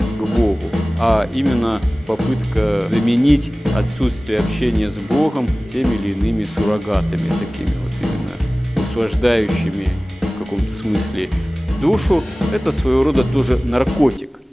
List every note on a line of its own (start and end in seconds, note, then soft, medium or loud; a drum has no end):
0.00 0.36 A2 medium
0.00 kick medium
0.00 snare loud
0.00 ride medium
0.24 snare medium
0.32 snare loud
0.36 0.72 D2 medium
0.36 kick loud
0.36 ride medium
0.60 snare soft
0.60 ride medium
0.73 1.08 E2 loud
0.73 snare loud
0.73 ride medium
0.97 ride medium
1.09 1.45 F#2 medium
1.09 kick loud
1.09 snare soft
1.09 ride medium
1.33 ride medium
1.45 1.81 C#2 medium
1.45 snare loud
1.45 ride medium
1.70 snare soft
1.70 ride medium
1.82 2.05 D2 medium
1.82 kick loud
1.82 ride medium
2.06 muted upright bass stroke soft
2.06 snare soft
2.06 ride medium
2.19 2.55 B1 medium
2.19 snare loud
2.19 ride medium
2.44 ride medium
2.56 2.92 A1 medium
2.56 kick loud
2.56 ride medium
2.80 ride medium
2.92 3.28 G1 medium
2.92 snare loud
2.92 ride medium
3.17 ride medium
3.29 3.65 A1 medium
3.29 kick loud
3.29 ride medium
3.53 ride medium
3.65 3.87 B1 loud
3.65 snare loud
3.65 ride medium
3.90 ride medium
4.02 4.37 C#2 medium
4.02 kick loud
4.02 ride medium
4.27 ride medium
4.38 4.74 A1 loud
4.38 snare loud
4.38 ride medium
4.62 snare soft
4.62 ride medium
4.75 5.10 A2 medium
4.75 kick loud
4.75 ride medium
4.99 snare soft
4.99 ride medium
5.11 5.47 G#2 medium
5.11 snare loud
5.11 ride medium
5.35 ride medium
5.48 5.83 A2 medium
5.48 kick loud
5.48 ride medium
5.71 ride medium
5.84 6.20 F#2 medium
5.84 kick medium
5.84 snare loud
5.84 ride medium
6.08 ride medium
6.21 6.56 E2 medium
6.21 kick loud
6.21 ride medium
6.45 snare soft
6.45 ride medium
6.57 6.79 G#2 loud
6.57 snare loud
6.57 ride medium
6.80 muted upright bass stroke soft
6.80 ride medium
6.94 7.28 E2 loud
6.94 kick loud
6.94 ride medium
7.18 snare soft
7.18 ride medium
7.29 7.65 C#2 loud
7.29 snare loud
7.29 ride medium
7.54 ride medium
7.67 8.02 B1 medium
7.67 kick loud
7.67 ride medium
7.91 snare soft
7.91 ride medium
8.03 8.25 A1 loud
8.03 snare loud
8.03 ride medium
8.27 muted upright bass stroke soft
8.27 ride medium
8.40 8.75 B1 loud
8.40 kick loud
8.40 snare soft
8.40 ride medium
8.64 ride medium
8.76 8.98 C#2 loud
8.76 snare loud
8.76 ride medium
9.00 muted upright bass stroke soft
9.00 snare soft
9.00 ride medium
9.13 9.48 D2 medium
9.13 kick loud
9.13 ride medium
9.37 snare soft
9.37 ride medium
9.49 9.72 E2 loud
9.49 snare loud
9.49 ride medium
9.73 muted upright bass stroke soft
9.73 ride medium
9.86 10.21 F#2 loud
9.86 kick loud
9.86 snare soft
9.86 ride medium
10.09 ride medium
10.22 10.58 G#2 loud
10.22 snare loud
10.22 ride medium
10.46 ride medium
10.58 10.94 A2 medium
10.58 kick loud
10.58 ride medium
10.82 snare soft
10.82 ride medium
10.94 11.30 D2 loud
10.94 snare loud
10.94 ride medium
11.19 ride medium
11.32 11.67 E2 loud
11.32 kick loud
11.32 ride medium
11.56 ride medium
11.68 12.04 G#2 loud
11.68 kick medium
11.68 snare medium
11.81 mid tom medium
11.93 floor tom loud
12.05 12.40 A2 medium
12.05 kick loud
12.05 crash loud
12.29 snare soft
12.29 ride medium
12.41 12.76 D2 loud
12.41 snare loud
12.41 ride medium
12.65 ride medium
12.78 13.13 C#2 medium
12.78 kick loud
12.78 ride medium
13.02 ride medium
13.14 13.50 B1 medium
13.14 kick medium
13.14 snare loud
13.14 ride medium
13.39 snare soft
13.39 ride medium
13.51 13.86 C#2 medium
13.51 kick loud
13.51 ride medium
13.75 ride medium
13.86 14.17 G#1 loud
13.86 snare loud
13.86 ride medium
14.11 snare soft
14.11 ride medium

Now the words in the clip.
к Богу, а именно попытка заменить отсутствие общения с Богом теми или иными суррогатами, такими вот именно услаждающими в каком-то смысле душу. Это своего рода тоже наркотик.